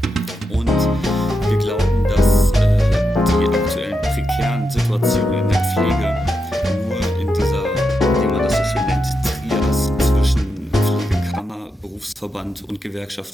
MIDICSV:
0, 0, Header, 1, 5, 480
1, 0, Start_track
1, 0, Key_signature, -5, "major"
1, 0, Tempo, 372902
1, 857, Time_signature, 4, 2, 24, 8
1, 14675, End_track
2, 0, Start_track
2, 0, Title_t, "Grand piano"
2, 0, Program_c, 0, 0
2, 867, Note_on_c, 0, 53, 73
2, 875, Note_on_c, 0, 56, 70
2, 879, Note_on_c, 0, 60, 69
2, 881, Note_on_c, 0, 63, 79
2, 1146, Note_off_c, 0, 53, 0
2, 1150, Note_off_c, 0, 56, 0
2, 1152, Note_off_c, 0, 60, 0
2, 1153, Note_off_c, 0, 63, 0
2, 1361, Note_on_c, 0, 56, 55
2, 1364, Note_on_c, 0, 53, 62
2, 1368, Note_on_c, 0, 60, 58
2, 1376, Note_on_c, 0, 65, 67
2, 1634, Note_off_c, 0, 56, 0
2, 1635, Note_off_c, 0, 53, 0
2, 1637, Note_off_c, 0, 60, 0
2, 1641, Note_off_c, 0, 65, 0
2, 1674, Note_on_c, 0, 67, 66
2, 1824, Note_off_c, 0, 67, 0
2, 1860, Note_on_c, 0, 68, 72
2, 2146, Note_off_c, 0, 68, 0
2, 2152, Note_on_c, 0, 69, 70
2, 2304, Note_off_c, 0, 69, 0
2, 2334, Note_on_c, 0, 70, 71
2, 2624, Note_off_c, 0, 70, 0
2, 2639, Note_on_c, 0, 72, 81
2, 2788, Note_off_c, 0, 72, 0
2, 2800, Note_on_c, 0, 55, 66
2, 2801, Note_on_c, 0, 56, 62
2, 2802, Note_on_c, 0, 59, 66
2, 2807, Note_on_c, 0, 63, 79
2, 2816, Note_on_c, 0, 71, 68
2, 3074, Note_off_c, 0, 55, 0
2, 3075, Note_off_c, 0, 56, 0
2, 3075, Note_off_c, 0, 59, 0
2, 3078, Note_off_c, 0, 63, 0
2, 3247, Note_off_c, 0, 71, 0
2, 3294, Note_on_c, 0, 75, 85
2, 3584, Note_off_c, 0, 75, 0
2, 3608, Note_on_c, 0, 73, 76
2, 3753, Note_off_c, 0, 73, 0
2, 3789, Note_on_c, 0, 74, 87
2, 4060, Note_on_c, 0, 53, 76
2, 4069, Note_on_c, 0, 56, 72
2, 4070, Note_on_c, 0, 60, 72
2, 4073, Note_off_c, 0, 74, 0
2, 4074, Note_on_c, 0, 65, 79
2, 4270, Note_on_c, 0, 68, 81
2, 4553, Note_off_c, 0, 68, 0
2, 4555, Note_on_c, 0, 72, 93
2, 4672, Note_off_c, 0, 53, 0
2, 4676, Note_off_c, 0, 56, 0
2, 4677, Note_off_c, 0, 60, 0
2, 4679, Note_off_c, 0, 65, 0
2, 4707, Note_off_c, 0, 72, 0
2, 4741, Note_on_c, 0, 73, 69
2, 5029, Note_off_c, 0, 73, 0
2, 5049, Note_on_c, 0, 75, 87
2, 5195, Note_off_c, 0, 75, 0
2, 5222, Note_on_c, 0, 77, 92
2, 5509, Note_off_c, 0, 77, 0
2, 5521, Note_on_c, 0, 78, 92
2, 5671, Note_off_c, 0, 78, 0
2, 5700, Note_on_c, 0, 77, 86
2, 5879, Note_off_c, 0, 77, 0
2, 6465, Note_on_c, 0, 54, 75
2, 6471, Note_on_c, 0, 58, 74
2, 6473, Note_on_c, 0, 59, 68
2, 6477, Note_on_c, 0, 63, 88
2, 7074, Note_off_c, 0, 54, 0
2, 7078, Note_off_c, 0, 58, 0
2, 7079, Note_off_c, 0, 59, 0
2, 7080, Note_off_c, 0, 63, 0
2, 7145, Note_on_c, 0, 78, 91
2, 7419, Note_on_c, 0, 53, 74
2, 7428, Note_on_c, 0, 76, 85
2, 7429, Note_on_c, 0, 57, 65
2, 7429, Note_on_c, 0, 64, 78
2, 7430, Note_on_c, 0, 59, 68
2, 7431, Note_off_c, 0, 78, 0
2, 7568, Note_off_c, 0, 53, 0
2, 7573, Note_off_c, 0, 57, 0
2, 7573, Note_off_c, 0, 59, 0
2, 7573, Note_off_c, 0, 64, 0
2, 7584, Note_off_c, 0, 76, 0
2, 7607, Note_on_c, 0, 77, 92
2, 7752, Note_off_c, 0, 77, 0
2, 7767, Note_on_c, 0, 76, 75
2, 7911, Note_off_c, 0, 76, 0
2, 7933, Note_on_c, 0, 77, 78
2, 8074, Note_off_c, 0, 77, 0
2, 8086, Note_on_c, 0, 79, 79
2, 8381, Note_off_c, 0, 79, 0
2, 8389, Note_on_c, 0, 74, 82
2, 8544, Note_off_c, 0, 74, 0
2, 8583, Note_on_c, 0, 73, 66
2, 8870, Note_off_c, 0, 73, 0
2, 8890, Note_on_c, 0, 72, 79
2, 9035, Note_off_c, 0, 72, 0
2, 9060, Note_on_c, 0, 70, 62
2, 9348, Note_off_c, 0, 70, 0
2, 9369, Note_on_c, 0, 68, 72
2, 9514, Note_off_c, 0, 68, 0
2, 9550, Note_on_c, 0, 70, 79
2, 9833, Note_off_c, 0, 70, 0
2, 9847, Note_on_c, 0, 72, 95
2, 9993, Note_off_c, 0, 72, 0
2, 10017, Note_on_c, 0, 73, 87
2, 10302, Note_on_c, 0, 56, 74
2, 10305, Note_on_c, 0, 57, 73
2, 10306, Note_off_c, 0, 73, 0
2, 10309, Note_on_c, 0, 60, 67
2, 10311, Note_on_c, 0, 66, 83
2, 10325, Note_on_c, 0, 71, 81
2, 10472, Note_off_c, 0, 71, 0
2, 10506, Note_on_c, 0, 72, 69
2, 10790, Note_off_c, 0, 72, 0
2, 10801, Note_on_c, 0, 74, 89
2, 10911, Note_off_c, 0, 56, 0
2, 10913, Note_off_c, 0, 57, 0
2, 10915, Note_off_c, 0, 60, 0
2, 10916, Note_off_c, 0, 66, 0
2, 10949, Note_off_c, 0, 74, 0
2, 10979, Note_on_c, 0, 76, 87
2, 11267, Note_off_c, 0, 76, 0
2, 11285, Note_on_c, 0, 80, 86
2, 11431, Note_off_c, 0, 80, 0
2, 11473, Note_on_c, 0, 78, 72
2, 12190, Note_off_c, 0, 78, 0
2, 12234, Note_on_c, 0, 56, 69
2, 12240, Note_on_c, 0, 63, 59
2, 12242, Note_on_c, 0, 60, 61
2, 12242, Note_on_c, 0, 65, 75
2, 12836, Note_off_c, 0, 56, 0
2, 12839, Note_off_c, 0, 63, 0
2, 12840, Note_off_c, 0, 60, 0
2, 12840, Note_off_c, 0, 65, 0
2, 12869, Note_on_c, 0, 60, 59
2, 12870, Note_on_c, 0, 63, 58
2, 12873, Note_on_c, 0, 56, 62
2, 12881, Note_on_c, 0, 65, 69
2, 13148, Note_off_c, 0, 60, 0
2, 13148, Note_off_c, 0, 63, 0
2, 13149, Note_off_c, 0, 56, 0
2, 13153, Note_off_c, 0, 65, 0
2, 13816, Note_on_c, 0, 60, 57
2, 13817, Note_on_c, 0, 56, 70
2, 13822, Note_on_c, 0, 65, 64
2, 13825, Note_on_c, 0, 63, 61
2, 14100, Note_off_c, 0, 60, 0
2, 14101, Note_off_c, 0, 56, 0
2, 14103, Note_off_c, 0, 65, 0
2, 14105, Note_off_c, 0, 63, 0
2, 14339, Note_on_c, 0, 77, 66
2, 14591, Note_on_c, 0, 79, 63
2, 14611, Note_off_c, 0, 79, 0
2, 14624, Note_off_c, 0, 77, 0
2, 14675, End_track
3, 0, Start_track
3, 0, Title_t, "Upright bass"
3, 0, Program_c, 1, 32
3, 855, Note_on_c, 1, 37, 85
3, 1317, Note_off_c, 1, 37, 0
3, 1325, Note_on_c, 1, 34, 79
3, 1797, Note_off_c, 1, 34, 0
3, 1816, Note_on_c, 1, 32, 88
3, 2111, Note_off_c, 1, 32, 0
3, 2294, Note_on_c, 1, 30, 89
3, 2763, Note_off_c, 1, 30, 0
3, 2776, Note_on_c, 1, 29, 87
3, 3245, Note_off_c, 1, 29, 0
3, 3256, Note_on_c, 1, 32, 87
3, 3725, Note_off_c, 1, 32, 0
3, 3739, Note_on_c, 1, 34, 82
3, 4207, Note_off_c, 1, 34, 0
3, 4215, Note_on_c, 1, 38, 88
3, 4685, Note_off_c, 1, 38, 0
3, 4690, Note_on_c, 1, 39, 86
3, 5163, Note_off_c, 1, 39, 0
3, 5182, Note_on_c, 1, 37, 79
3, 5649, Note_off_c, 1, 37, 0
3, 5655, Note_on_c, 1, 49, 81
3, 6126, Note_off_c, 1, 49, 0
3, 6132, Note_on_c, 1, 46, 97
3, 6604, Note_off_c, 1, 46, 0
3, 6612, Note_on_c, 1, 44, 84
3, 7084, Note_off_c, 1, 44, 0
3, 7090, Note_on_c, 1, 42, 87
3, 7563, Note_off_c, 1, 42, 0
3, 7572, Note_on_c, 1, 37, 79
3, 8038, Note_off_c, 1, 37, 0
3, 8045, Note_on_c, 1, 40, 87
3, 8517, Note_off_c, 1, 40, 0
3, 8525, Note_on_c, 1, 42, 79
3, 9000, Note_off_c, 1, 42, 0
3, 9007, Note_on_c, 1, 41, 84
3, 9480, Note_off_c, 1, 41, 0
3, 9499, Note_on_c, 1, 37, 77
3, 9794, Note_off_c, 1, 37, 0
3, 9973, Note_on_c, 1, 36, 86
3, 10438, Note_off_c, 1, 36, 0
3, 10446, Note_on_c, 1, 38, 88
3, 10919, Note_off_c, 1, 38, 0
3, 10932, Note_on_c, 1, 33, 84
3, 11402, Note_off_c, 1, 33, 0
3, 11416, Note_on_c, 1, 36, 78
3, 11884, Note_off_c, 1, 36, 0
3, 11890, Note_on_c, 1, 38, 98
3, 12360, Note_off_c, 1, 38, 0
3, 12366, Note_on_c, 1, 37, 84
3, 12838, Note_off_c, 1, 37, 0
3, 12853, Note_on_c, 1, 36, 87
3, 13321, Note_off_c, 1, 36, 0
3, 13328, Note_on_c, 1, 39, 84
3, 13798, Note_off_c, 1, 39, 0
3, 13815, Note_on_c, 1, 44, 94
3, 14281, Note_off_c, 1, 44, 0
3, 14293, Note_on_c, 1, 41, 84
3, 14675, Note_off_c, 1, 41, 0
3, 14675, End_track
4, 0, Start_track
4, 0, Title_t, "Muted upright bass strokes"
4, 2126, Note_on_c, 9, 29, 41
4, 2255, Note_off_c, 9, 29, 0
4, 9811, Note_on_c, 9, 29, 39
4, 9940, Note_off_c, 9, 29, 0
4, 14675, End_track
5, 0, Start_track
5, 0, Title_t, "Drums"
5, 42, Note_on_c, 9, 43, 113
5, 171, Note_off_c, 9, 43, 0
5, 204, Note_on_c, 9, 43, 114
5, 333, Note_off_c, 9, 43, 0
5, 363, Note_on_c, 9, 38, 45
5, 363, Note_on_c, 9, 44, 65
5, 492, Note_off_c, 9, 38, 0
5, 492, Note_off_c, 9, 44, 0
5, 531, Note_on_c, 9, 43, 60
5, 660, Note_off_c, 9, 43, 0
5, 697, Note_on_c, 9, 36, 93
5, 826, Note_off_c, 9, 36, 0
5, 858, Note_on_c, 9, 25, 40
5, 858, Note_on_c, 9, 36, 64
5, 858, Note_on_c, 9, 38, 37
5, 858, Note_on_c, 9, 49, 59
5, 987, Note_off_c, 9, 36, 0
5, 987, Note_off_c, 9, 38, 0
5, 987, Note_off_c, 9, 49, 0
5, 1333, Note_on_c, 9, 38, 62
5, 1333, Note_on_c, 9, 44, 65
5, 1461, Note_off_c, 9, 38, 0
5, 1461, Note_off_c, 9, 44, 0
5, 1655, Note_on_c, 9, 38, 38
5, 1784, Note_off_c, 9, 38, 0
5, 1823, Note_off_c, 9, 25, 0
5, 1823, Note_on_c, 9, 25, 48
5, 1823, Note_on_c, 9, 38, 43
5, 1951, Note_off_c, 9, 38, 0
5, 2306, Note_on_c, 9, 38, 62
5, 2306, Note_on_c, 9, 44, 61
5, 2434, Note_off_c, 9, 38, 0
5, 2434, Note_off_c, 9, 44, 0
5, 2784, Note_off_c, 9, 25, 0
5, 2784, Note_on_c, 9, 25, 40
5, 2784, Note_on_c, 9, 38, 42
5, 2912, Note_off_c, 9, 38, 0
5, 3268, Note_on_c, 9, 38, 64
5, 3268, Note_on_c, 9, 44, 64
5, 3397, Note_off_c, 9, 38, 0
5, 3397, Note_off_c, 9, 44, 0
5, 3582, Note_on_c, 9, 38, 39
5, 3711, Note_off_c, 9, 38, 0
5, 3753, Note_off_c, 9, 25, 0
5, 3753, Note_on_c, 9, 25, 45
5, 3753, Note_on_c, 9, 38, 44
5, 3881, Note_off_c, 9, 38, 0
5, 4230, Note_on_c, 9, 38, 62
5, 4230, Note_on_c, 9, 44, 56
5, 4359, Note_off_c, 9, 38, 0
5, 4359, Note_off_c, 9, 44, 0
5, 4539, Note_on_c, 9, 38, 42
5, 4668, Note_off_c, 9, 38, 0
5, 4716, Note_off_c, 9, 25, 0
5, 4716, Note_on_c, 9, 25, 42
5, 4716, Note_on_c, 9, 38, 42
5, 4844, Note_off_c, 9, 38, 0
5, 5188, Note_on_c, 9, 38, 60
5, 5188, Note_on_c, 9, 44, 55
5, 5317, Note_off_c, 9, 38, 0
5, 5317, Note_off_c, 9, 44, 0
5, 5674, Note_off_c, 9, 25, 0
5, 5674, Note_on_c, 9, 25, 42
5, 5674, Note_on_c, 9, 38, 43
5, 5803, Note_off_c, 9, 38, 0
5, 6153, Note_on_c, 9, 38, 63
5, 6153, Note_on_c, 9, 44, 68
5, 6282, Note_off_c, 9, 38, 0
5, 6282, Note_off_c, 9, 44, 0
5, 6630, Note_off_c, 9, 25, 0
5, 6630, Note_on_c, 9, 25, 40
5, 6630, Note_on_c, 9, 38, 42
5, 6759, Note_off_c, 9, 38, 0
5, 7109, Note_on_c, 9, 38, 66
5, 7109, Note_on_c, 9, 44, 62
5, 7238, Note_off_c, 9, 38, 0
5, 7238, Note_off_c, 9, 44, 0
5, 7593, Note_off_c, 9, 25, 0
5, 7593, Note_on_c, 9, 25, 52
5, 7593, Note_on_c, 9, 38, 40
5, 7722, Note_off_c, 9, 38, 0
5, 8071, Note_on_c, 9, 38, 59
5, 8071, Note_on_c, 9, 44, 51
5, 8200, Note_off_c, 9, 38, 0
5, 8200, Note_off_c, 9, 44, 0
5, 8393, Note_on_c, 9, 38, 43
5, 8522, Note_off_c, 9, 38, 0
5, 8550, Note_off_c, 9, 25, 0
5, 8550, Note_on_c, 9, 25, 40
5, 8550, Note_on_c, 9, 38, 41
5, 8679, Note_off_c, 9, 38, 0
5, 9034, Note_on_c, 9, 38, 69
5, 9034, Note_on_c, 9, 44, 65
5, 9162, Note_off_c, 9, 38, 0
5, 9162, Note_off_c, 9, 44, 0
5, 9516, Note_off_c, 9, 25, 0
5, 9516, Note_on_c, 9, 25, 51
5, 9516, Note_on_c, 9, 38, 44
5, 9644, Note_off_c, 9, 38, 0
5, 9992, Note_on_c, 9, 38, 63
5, 9992, Note_on_c, 9, 44, 62
5, 10120, Note_off_c, 9, 38, 0
5, 10120, Note_off_c, 9, 44, 0
5, 10153, Note_on_c, 9, 38, 31
5, 10282, Note_off_c, 9, 38, 0
5, 10306, Note_on_c, 9, 38, 42
5, 10318, Note_off_c, 9, 38, 0
5, 10318, Note_on_c, 9, 38, 51
5, 10447, Note_off_c, 9, 38, 0
5, 10478, Note_off_c, 9, 25, 0
5, 10478, Note_on_c, 9, 25, 41
5, 10478, Note_on_c, 9, 38, 42
5, 10607, Note_off_c, 9, 38, 0
5, 10959, Note_on_c, 9, 38, 64
5, 10959, Note_on_c, 9, 44, 59
5, 11088, Note_off_c, 9, 38, 0
5, 11088, Note_off_c, 9, 44, 0
5, 11276, Note_on_c, 9, 38, 41
5, 11405, Note_off_c, 9, 38, 0
5, 11432, Note_off_c, 9, 25, 0
5, 11432, Note_on_c, 9, 25, 41
5, 11432, Note_on_c, 9, 38, 44
5, 11561, Note_off_c, 9, 38, 0
5, 11911, Note_on_c, 9, 38, 61
5, 11911, Note_on_c, 9, 44, 58
5, 12039, Note_off_c, 9, 38, 0
5, 12039, Note_off_c, 9, 44, 0
5, 12217, Note_on_c, 9, 38, 42
5, 12346, Note_off_c, 9, 38, 0
5, 12376, Note_off_c, 9, 25, 0
5, 12376, Note_on_c, 9, 25, 43
5, 12376, Note_on_c, 9, 38, 41
5, 12505, Note_off_c, 9, 38, 0
5, 12867, Note_on_c, 9, 38, 71
5, 12867, Note_on_c, 9, 44, 61
5, 12995, Note_off_c, 9, 38, 0
5, 12995, Note_off_c, 9, 44, 0
5, 13343, Note_off_c, 9, 25, 0
5, 13343, Note_on_c, 9, 25, 49
5, 13343, Note_on_c, 9, 38, 46
5, 13472, Note_off_c, 9, 38, 0
5, 13823, Note_on_c, 9, 38, 59
5, 13823, Note_on_c, 9, 44, 58
5, 13952, Note_off_c, 9, 38, 0
5, 13952, Note_off_c, 9, 44, 0
5, 14144, Note_on_c, 9, 38, 42
5, 14273, Note_off_c, 9, 38, 0
5, 14302, Note_off_c, 9, 25, 0
5, 14302, Note_on_c, 9, 25, 44
5, 14302, Note_on_c, 9, 38, 41
5, 14431, Note_off_c, 9, 38, 0
5, 14675, Note_off_c, 9, 25, 0
5, 14675, End_track
0, 0, End_of_file